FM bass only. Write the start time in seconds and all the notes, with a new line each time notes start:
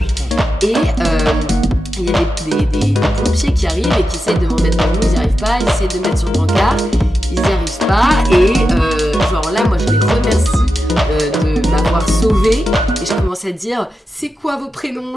Already playing: B1
1.05 F#1
1.49 F#1
1.63 F#1
1.71 G#1
2.82 G#2
3.26 D#2
3.40 F#1
3.48 C#2
4.58 G#1
5.02 G#1
5.16 B1
5.24 F#1
6.35 F#2
6.93 A#1
7.01 B1
8.11 F#1
8.55 F#1
8.69 F#1
8.77 G#1
9.87 G#2
10.32 D#2
10.46 F#1
10.54 C#2
11.64 G#1
12.08 G#1
12.22 B1
12.30 F#1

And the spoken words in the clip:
Ah. Et euh, il y a des, des, des, des pompiers qui arrivent et qui essayent de me remettre le genou, ils n'y arrivent pas, ils essayent de me mettre sur le brancard, ils n'y arrivent pas. Et euh, genre là, moi je les remercie euh, de m'avoir sauvé et je commence à dire c'est quoi vos prénoms?